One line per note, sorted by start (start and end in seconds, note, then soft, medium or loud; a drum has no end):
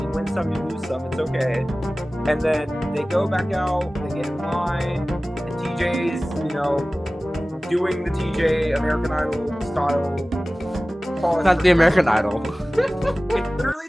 0.00 0.27 D#3 medium
0.00 0.27 G3 medium
0.00 0.11 A#3 medium
0.00 0.11 A#4 medium
0.00 0.11 A#5 medium
0.13 0.52 G2 medium
0.13 0.36 G3 medium
0.13 0.37 G4 medium
0.13 0.37 G5 medium
0.13 maracas medium
0.26 0.42 G3 medium
0.26 0.41 A#3 medium
0.26 high bongo medium
0.26 high conga soft
0.26 low conga medium
0.26 high timbale medium
0.26 claves medium
0.26 maracas medium
0.41 0.65 D#3 medium
0.41 0.68 G3 medium
0.41 0.68 A#3 medium
0.41 0.65 D#4 medium
0.41 0.65 D#5 medium
0.41 high conga soft
0.41 low conga medium
0.41 maracas soft
0.55 1.21 F2 medium
0.55 high bongo medium
0.55 low bongo medium
0.55 high conga medium
0.55 high timbale medium
0.55 low timbale medium
0.55 maracas soft
0.69 0.84 D#3 medium
0.69 0.84 G3 medium
0.69 0.81 A3 medium
0.69 0.82 A4 medium
0.69 0.82 A5 medium
0.69 high conga soft
0.69 high timbale medium
0.69 maracas medium
0.83 1.68 C3 medium
0.83 1.07 F3 medium
0.83 1.69 F3 loud
0.83 1.07 F4 medium
0.83 1.07 F5 medium
0.83 high bongo medium
0.83 high conga soft
0.83 high timbale medium
0.83 claves medium
0.83 maracas medium
0.98 high bongo soft
0.98 high conga soft
0.98 maracas soft
1.12 1.24 A3 medium
1.12 1.24 A4 medium
1.12 1.24 A5 medium
1.12 high bongo medium
1.12 high conga medium
1.12 high timbale medium
1.12 low timbale medium
1.12 claves medium
1.12 maracas soft
1.26 1.66 C2 medium
1.26 1.50 F3 medium
1.26 1.50 F4 medium
1.26 1.50 F5 medium
1.26 maracas medium
1.40 high bongo medium
1.40 high conga soft
1.40 high timbale medium
1.40 maracas medium
1.54 1.78 A3 medium
1.54 1.78 A4 medium
1.54 1.78 A5 medium
1.54 low bongo medium
1.54 high timbale medium
1.54 claves medium
1.54 maracas soft
1.68 2.34 A#1 medium
1.68 1.82 C3 medium
1.68 1.82 G3 medium
1.68 low bongo medium
1.68 high conga medium
1.68 low timbale medium
1.68 maracas soft
1.82 2.06 D3 medium
1.82 1.91 D#3 medium
1.82 1.90 G3 medium
1.82 2.07 D4 medium
1.82 2.07 D5 medium
1.82 low bongo medium
1.82 high conga medium
1.82 maracas medium
1.97 2.04 D3 medium
1.97 2.04 F3 medium
1.97 high bongo medium
1.97 high conga soft
1.97 high timbale medium
1.97 claves medium
1.97 maracas medium
2.11 2.23 F3 medium
2.11 2.51 G3 medium
2.11 2.51 A#3 loud
2.11 2.24 F4 medium
2.11 2.24 F5 medium
2.11 high conga soft
2.11 maracas soft
2.25 2.37 A#3 medium
2.25 2.37 A#4 medium
2.25 2.37 A#5 medium
2.25 high bongo medium
2.25 high conga medium
2.25 high timbale medium
2.25 low timbale medium
2.25 maracas soft
2.40 2.79 A#2 medium
2.40 2.63 F3 medium
2.40 2.63 F4 medium
2.40 2.63 F5 medium
2.40 maracas medium
2.53 2.61 A#3 medium
2.53 2.60 D4 medium
2.53 high bongo medium
2.53 high conga soft
2.53 low conga medium
2.53 high timbale medium
2.53 claves medium
2.53 maracas medium
2.68 2.92 D3 medium
2.68 2.95 A#3 medium
2.68 2.95 D4 loud
2.68 2.92 D4 medium
2.68 2.92 D5 medium
2.68 high conga soft
2.68 low conga medium
2.68 maracas soft
2.82 3.47 G2 medium
2.82 high bongo medium
2.82 low bongo medium
2.82 high conga medium
2.82 high timbale medium
2.82 low timbale medium
2.82 maracas soft
2.96 3.08 G3 medium
2.96 3.04 G3 medium
2.96 3.03 A#3 medium
2.96 3.08 G4 medium
2.96 3.08 G5 medium
2.96 high conga soft
2.96 high timbale medium
2.96 maracas medium
3.10 3.34 D3 medium
3.10 3.66 D3 medium
3.10 3.65 A3 loud
3.10 3.34 D4 medium
3.10 3.34 D5 medium
3.10 high bongo medium
3.10 high conga soft
3.10 high timbale loud
3.10 claves medium
3.10 maracas medium
3.24 high bongo soft
3.24 high conga soft
3.24 maracas soft
3.38 3.50 G3 medium
3.38 3.50 G4 medium
3.38 3.51 G5 medium
3.38 high bongo medium
3.38 high conga medium
3.38 high timbale medium
3.38 low timbale medium
3.38 claves medium
3.38 maracas soft
3.53 3.92 D2 medium
3.53 3.76 D3 medium
3.53 3.76 D4 medium
3.53 3.76 D5 medium
3.53 maracas medium
3.67 high bongo medium
3.67 high conga soft
3.67 high timbale medium
3.67 maracas medium
3.81 4.04 G3 medium
3.81 4.04 G4 medium
3.81 4.05 G5 medium
3.81 high bongo soft
3.81 high conga soft
3.81 high timbale medium
3.81 claves medium
3.81 maracas soft
3.95 4.61 F2 medium
3.95 4.10 A#2 medium
3.95 4.10 D3 medium
3.95 high bongo medium
3.95 low bongo medium
3.95 high conga medium
3.95 low timbale medium
3.95 maracas soft
4.10 4.38 A2 medium
4.10 4.39 C3 medium
4.10 4.33 D3 loud
4.10 4.33 D4 medium
4.10 4.33 D5 medium
4.10 high bongo soft
4.10 high conga medium
4.10 maracas medium
4.24 high bongo medium
4.24 high conga soft
4.24 high timbale medium
4.24 claves medium
4.24 maracas medium
4.38 4.65 D#3 medium
4.38 4.50 F3 medium
4.38 4.65 G3 loud
4.38 4.50 F4 medium
4.38 4.50 F5 medium
4.38 high conga soft
4.38 maracas soft
4.52 4.64 A3 medium
4.52 4.64 A4 medium
4.52 4.65 A5 medium
4.52 high bongo medium
4.52 high conga loud
4.52 high timbale medium
4.52 low timbale medium
4.52 maracas soft
4.66 5.06 C2 medium
4.66 4.95 D3 medium
4.66 4.89 F3 medium
4.66 4.95 F3 loud
4.66 4.89 F4 medium
4.66 4.90 F5 medium
4.66 maracas medium
4.80 high bongo medium
4.80 high conga soft
4.80 low conga medium
4.80 high timbale medium
4.80 claves medium
4.80 maracas medium
4.94 5.17 D3 medium
4.94 5.01 D#3 medium
4.94 5.01 G3 medium
4.94 5.18 D4 medium
4.94 5.18 D5 medium
4.94 high conga soft
4.94 low conga medium
4.94 maracas soft
5.08 5.74 A#1 medium
5.08 5.16 D3 medium
5.08 5.16 F3 loud
5.08 high bongo medium
5.08 low bongo medium
5.08 high conga medium
5.08 high timbale medium
5.08 low timbale medium
5.08 maracas soft
5.23 6.18 F3 medium
5.23 5.35 F3 medium
5.23 6.18 A#3 loud
5.23 5.35 F4 medium
5.23 5.35 F5 medium
5.23 high conga soft
5.23 high timbale medium
5.23 maracas medium
5.37 5.60 D3 medium
5.37 5.60 D4 medium
5.37 5.61 D5 medium
5.37 high bongo loud
5.37 high conga soft
5.37 high timbale medium
5.37 claves medium
5.37 maracas medium
5.51 high bongo medium
5.51 high conga soft
5.51 maracas soft
5.65 5.77 F3 medium
5.65 5.77 F4 medium
5.65 5.77 F5 medium
5.65 high conga medium
5.65 high timbale medium
5.65 low timbale medium
5.65 claves medium
5.65 maracas soft
5.79 6.19 F2 medium
5.79 6.03 D3 medium
5.79 6.03 D4 medium
5.79 6.03 D5 medium
5.79 low bongo loud
5.79 maracas medium
5.94 low bongo medium
5.94 high conga soft
5.94 high timbale medium
5.94 maracas medium
6.03 high timbale medium
6.07 6.31 F3 medium
6.07 6.31 F4 medium
6.07 6.31 F5 medium
6.07 low bongo medium
6.07 high conga soft
6.07 claves medium
6.07 maracas soft
6.13 high timbale medium
6.22 6.87 D#2 medium
6.22 6.49 D3 medium
6.22 6.49 F3 medium
6.22 low bongo medium
6.22 high conga medium
6.22 low timbale loud
6.22 maracas soft
6.31 low timbale medium
6.36 6.48 D#3 medium
6.36 6.48 D#4 medium
6.36 6.48 D#5 medium
6.36 low bongo medium
6.36 high conga medium
6.36 maracas medium
6.41 low timbale medium
6.50 6.57 D#3 medium
6.50 6.57 G3 medium
6.50 high bongo medium
6.50 high conga soft
6.50 high timbale medium
6.50 claves medium
6.50 maracas medium
6.64 6.87 D#3 medium
6.64 6.91 D#3 medium
6.64 6.91 G3 medium
6.64 6.87 D#4 medium
6.64 6.88 D#5 medium
6.64 high conga soft
6.64 high timbale medium
6.64 maracas soft
6.78 high bongo medium
6.78 high conga medium
6.78 maracas medium
6.92 7.32 D#2 medium
6.92 7.22 D3 medium
6.92 7.22 F3 medium
6.92 7.15 G3 medium
6.92 7.16 G4 medium
6.92 7.16 A#4 medium
6.92 high timbale medium
6.92 maracas soft
7.06 high bongo medium
7.06 high conga soft
7.06 low conga medium
7.06 high timbale medium
7.06 claves medium
7.06 maracas medium
7.20 7.47 D#3 medium
7.20 7.32 G3 medium
7.20 7.48 G3 medium
7.20 7.33 G4 medium
7.20 7.33 A#4 medium
7.20 high conga soft
7.20 low conga medium
7.20 maracas soft
7.34 8.00 F2 medium
7.34 7.58 D#3 medium
7.34 7.58 D#4 medium
7.34 7.58 D#5 medium
7.34 high bongo medium
7.34 low bongo medium
7.34 high conga medium
7.34 high timbale medium
7.34 low timbale medium
7.34 maracas medium
7.49 7.56 C3 medium
7.49 7.56 D#3 medium
7.49 maracas soft
7.63 7.70 C3 medium
7.63 7.86 F3 medium
7.63 7.70 F3 medium
7.63 7.87 F4 medium
7.63 7.87 F5 medium
7.63 high bongo medium
7.63 high conga soft
7.63 high timbale medium
7.63 claves medium
7.63 maracas medium
7.77 8.04 D3 medium
7.77 8.04 F3 medium
7.77 high bongo soft
7.77 high conga soft
7.77 high timbale medium
7.77 maracas soft
7.91 8.03 A3 medium
7.91 8.03 A4 medium
7.91 8.03 C5 medium
7.91 high bongo medium
7.91 high conga medium
7.91 high timbale medium
7.91 claves medium
7.91 maracas medium
8.05 8.32 C2 medium
8.05 8.59 D#3 medium
8.05 8.18 F3 medium
8.05 8.59 G3 medium
8.05 8.18 F4 medium
8.05 8.18 F5 medium
8.05 high conga soft
8.05 maracas soft
8.19 8.32 A3 medium
8.19 8.32 A4 medium
8.19 8.32 C5 medium
8.19 high bongo medium
8.19 high timbale medium
8.19 maracas medium
8.33 8.47 C2 medium
8.33 8.57 A3 medium
8.33 8.58 A4 medium
8.33 8.58 C5 medium
8.33 high bongo soft
8.33 high conga soft
8.33 high timbale medium
8.33 claves medium
8.33 maracas soft
8.48 9.14 A#1 medium
8.48 high bongo medium
8.48 low bongo medium
8.48 high conga medium
8.48 maracas medium
8.62 8.86 A#3 medium
8.62 8.86 A#4 medium
8.62 8.86 D5 medium
8.62 high bongo soft
8.62 high timbale medium
8.62 maracas soft
8.76 9.03 F3 medium
8.76 9.03 A#3 medium
8.76 high bongo medium
8.76 high conga soft
8.76 high timbale loud
8.76 claves medium
8.76 maracas medium
8.90 9.14 F3 medium
8.90 9.14 F4 medium
8.90 9.14 F5 medium
8.90 high conga soft
8.90 high timbale medium
8.90 maracas soft
9.04 9.32 F3 medium
9.04 9.32 C4 medium
9.04 high bongo medium
9.04 high conga medium
9.04 maracas medium
9.18 9.58 F2 medium
9.18 9.42 A#3 medium
9.18 9.43 A#4 medium
9.18 9.43 D5 medium
9.18 high timbale medium
9.18 maracas soft
9.32 9.47 F3 medium
9.32 9.48 A#3 medium
9.32 high bongo medium
9.32 high conga soft
9.32 low conga medium
9.32 high timbale medium
9.32 claves medium
9.32 maracas medium
9.47 9.61 F3 medium
9.47 9.61 A3 medium
9.47 9.59 A#3 medium
9.47 9.59 A#4 medium
9.47 9.59 D5 medium
9.47 high conga soft
9.47 low conga medium
9.47 maracas soft
9.61 10.27 F2 medium
9.61 9.75 D3 medium
9.61 9.85 F3 medium
9.61 9.76 G3 medium
9.61 9.85 F4 medium
9.61 9.85 F5 medium
9.61 high bongo medium
9.61 low bongo medium
9.61 high conga medium
9.61 high timbale medium
9.61 maracas medium
9.75 9.82 D3 medium
9.75 9.83 F3 medium
9.75 high conga medium
9.75 maracas soft
9.89 10.16 F3 medium
9.89 10.13 F3 medium
9.89 10.16 A#3 loud
9.89 10.13 F4 medium
9.89 10.13 F5 medium
9.89 high bongo medium
9.89 high conga soft
9.89 high timbale medium
9.89 claves medium
9.89 maracas medium
10.03 high bongo soft
10.03 high conga soft
10.03 maracas soft
10.18 10.30 A#3 medium
10.18 10.30 A#4 medium
10.18 10.30 C5 medium
10.18 high bongo medium
10.18 high conga medium
10.18 claves medium
10.18 maracas medium
10.32 10.59 F2 medium
10.32 10.40 D#3 medium
10.32 10.44 F3 medium
10.32 10.40 G3 medium
10.32 10.44 F4 medium
10.32 10.44 F5 medium
10.32 high timbale medium
10.32 maracas soft
10.46 10.60 C3 medium
10.46 10.60 F3 medium
10.46 10.58 A3 medium
10.46 10.58 A4 medium
10.46 10.58 C5 medium
10.46 high bongo medium
10.46 high conga soft
10.46 low timbale medium
10.46 maracas medium
10.60 10.74 F2 medium
10.60 10.87 D3 medium
10.60 10.88 F3 medium
10.60 10.84 A3 medium
10.60 10.84 A4 medium
10.60 10.84 C5 medium
10.60 high bongo medium
10.60 high conga soft
10.60 claves medium
10.60 maracas soft
10.74 11.40 D#2 medium
10.74 low bongo medium
10.74 high conga medium
10.74 low timbale loud
10.74 maracas medium
10.88 11.12 G3 medium
10.88 11.12 G4 medium
10.88 11.12 A#4 medium
10.88 low bongo medium
10.88 low timbale medium
10.88 maracas soft
11.02 11.30 G3 medium
11.02 11.30 C4 medium
11.02 high bongo medium
11.02 high conga soft
11.02 high timbale medium
11.02 claves medium
11.02 maracas medium
11.16 11.40 D#3 medium
11.16 11.40 D#4 medium
11.16 11.41 D#5 medium
11.16 high conga soft
11.16 high timbale medium
11.16 maracas soft
11.31 11.59 A#3 medium
11.31 11.59 D4 loud
11.31 high bongo medium
11.31 high conga medium
11.31 maracas medium
11.44 11.85 A#1 medium
11.44 11.68 G3 medium
11.44 11.69 G4 medium
11.44 11.69 A#4 medium
11.44 high timbale medium
11.44 maracas soft
11.60 11.75 G3 medium
11.60 11.75 C4 medium
11.60 high bongo medium
11.60 high conga soft
11.60 low conga medium
11.60 high timbale medium
11.60 claves medium
11.60 maracas medium
11.73 11.85 G3 medium
11.73 11.89 G3 medium
11.73 11.88 A#3 loud
11.73 11.85 G4 medium
11.73 11.86 A#4 medium
11.73 high conga soft
11.73 low conga medium
11.73 maracas soft
11.88 12.54 D2 medium
11.88 12.11 D#3 medium
11.88 12.02 F3 medium
11.88 12.02 A3 medium
11.88 12.11 D#4 medium
11.88 12.11 D#5 medium
11.88 high bongo medium
11.88 low bongo medium
11.88 high conga medium
11.88 high timbale medium
11.88 maracas medium
12.02 12.18 D#3 medium
12.02 12.18 G3 medium
12.02 high conga medium
12.02 maracas soft
12.17 12.40 D3 medium
12.17 12.46 A3 medium
12.17 12.46 C4 medium
12.17 12.40 D4 medium
12.17 12.40 D5 medium
12.17 high bongo medium
12.17 high timbale loud
12.17 claves medium
12.17 maracas medium
12.31 high bongo soft
12.31 high conga soft
12.31 high timbale medium
12.31 maracas soft
12.44 12.56 F#3 medium
12.44 12.57 F#4 medium
12.44 12.57 A4 medium
12.44 high bongo medium
12.44 high conga medium
12.44 high timbale medium
12.44 claves medium
12.44 maracas medium
12.59 12.86 A1 medium
12.59 12.71 D3 medium
12.59 12.71 D4 medium
12.59 12.71 D5 medium
12.59 high conga soft
12.59 maracas soft
12.73 12.80 D3 medium
12.73 12.86 F#3 medium
12.73 12.80 F#3 medium
12.73 12.86 F#4 medium
12.73 12.86 A4 medium
12.73 high bongo medium
12.73 high conga soft
12.73 high timbale medium
12.73 maracas medium
12.87 13.01 A1 medium
12.87 13.15 D3 medium
12.87 13.11 F#3 medium
12.87 13.15 F#3 medium
12.87 13.11 F#4 medium
12.87 13.11 A4 medium
12.87 high bongo soft
12.87 high conga soft
12.87 high timbale medium
12.87 claves medium
12.87 maracas soft
13.02 13.68 G1 medium
13.02 high bongo medium
13.02 low bongo medium
13.02 high conga medium
13.02 maracas medium
13.15 13.40 F3 medium
13.15 13.40 F4 medium
13.15 13.40 G4 medium
13.15 high bongo soft
13.15 high conga medium
13.15 high timbale medium
13.15 maracas soft
13.30 13.58 G3 medium
13.30 13.58 A#3 loud
13.30 high bongo medium
13.30 high conga soft
13.30 high timbale loud
13.30 claves medium
13.30 maracas medium
13.44 13.68 D3 medium
13.44 13.68 D4 medium
13.44 13.68 D5 medium
13.44 high conga soft
13.44 high timbale medium
13.44 maracas soft
13.58 13.72 G3 medium
13.58 13.72 C4 loud
13.58 high bongo medium
13.58 high conga loud
13.58 maracas medium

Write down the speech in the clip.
you win some, you lose some. It's okay." And then they go back out. They get in line, and TJ's, you know, doing the TJ American Idol style. Not the American Idol. it's literally